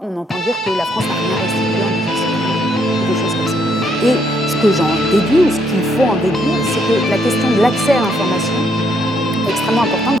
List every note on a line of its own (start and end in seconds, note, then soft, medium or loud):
0.32 0.67 A4 medium
0.66 1.02 B4 medium
0.99 2.06 A2 medium
0.99 3.81 A2 medium
0.99 1.70 E3 medium
0.99 3.81 E3 medium
0.99 1.71 A3 medium
0.99 3.81 C4 medium
0.99 1.71 C4 medium
0.99 1.73 E4 medium
0.99 3.81 A4 medium
0.99 1.38 C5 medium
1.37 2.09 A4 medium
1.70 2.41 E3 medium
1.70 2.09 A3 medium
1.70 2.07 C4 medium
1.70 2.05 E4 medium
2.06 3.82 E3 medium
2.06 2.42 A3 medium
2.06 2.42 C4 medium
2.06 2.44 E4 medium
2.06 2.77 B4 medium
2.10 3.83 A2 medium
2.41 3.11 E3 medium
2.41 2.80 A3 medium
2.41 2.78 C4 medium
2.41 2.77 E4 medium
2.77 3.12 A3 medium
2.77 3.13 C4 medium
2.77 3.15 E4 medium
2.77 3.50 C5 medium
3.12 3.82 E3 medium
3.12 3.83 A3 medium
3.12 3.82 C4 medium
3.12 3.85 E4 medium
3.46 3.82 E5 loud
3.83 6.63 D2 medium
3.83 4.53 D3 medium
3.83 6.64 D3 medium
3.83 4.55 A3 medium
3.83 4.55 D4 medium
3.83 6.63 E4 medium
3.83 4.57 E4 medium
3.83 6.64 A4 medium
3.83 5.21 E5 medium
4.54 5.24 D3 medium
4.54 4.92 A3 medium
4.54 4.90 D4 medium
4.54 4.90 E4 medium
4.90 6.65 D3 medium
4.90 5.26 A3 medium
4.90 5.26 D4 medium
4.90 5.28 E4 medium
5.25 5.95 D3 medium
5.25 5.64 A3 medium
5.25 5.62 D4 medium
5.25 5.60 E4 medium
5.61 5.97 A3 medium
5.61 5.97 D4 medium
5.61 5.98 E4 medium
5.96 6.64 D3 medium
5.96 6.68 A3 medium
5.96 6.65 D4 medium
5.96 6.69 E4 medium
6.35 7.03 C5 medium
6.67 7.72 A2 medium
6.67 9.47 A2 medium
6.67 7.35 E3 medium
6.67 9.46 E3 medium
6.67 7.37 A3 loud
6.67 7.37 C4 medium
6.67 9.47 C4 medium
6.67 7.38 E4 medium
6.67 9.47 C5 medium
7.04 8.10 D5 medium
7.36 8.05 E3 medium
7.36 7.74 A3 medium
7.36 7.72 C4 medium
7.36 7.71 E4 medium
7.71 9.46 E3 medium
7.71 8.07 A3 medium
7.71 8.06 C4 medium
7.71 8.08 E4 medium
7.76 9.48 A2 medium
8.06 8.77 E3 medium
8.06 8.45 A3 medium
8.06 8.43 C4 medium
8.06 8.42 E4 medium
8.10 9.54 C5 medium
8.43 8.79 A3 medium
8.43 8.79 C4 medium
8.43 8.80 E4 medium
8.78 9.48 E3 medium
8.78 9.49 A3 medium
8.78 9.47 C4 medium
8.78 9.50 E4 medium
9.48 10.18 D2 medium
9.48 10.17 D3 medium
9.48 10.18 D3 medium
9.48 10.18 A3 medium
9.48 10.18 D4 loud
9.48 10.18 E4 medium
9.48 10.18 A4 medium
9.48 9.83 B4 medium
9.84 10.18 A4 medium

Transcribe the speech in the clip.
on entend dire que la France n'a rien restitué en 1815 des choses comme ça. Et ce que j'en déduis, ou ce qu'il faut en déduire, c'est que la question de l'accès à l'information est extrêmement importante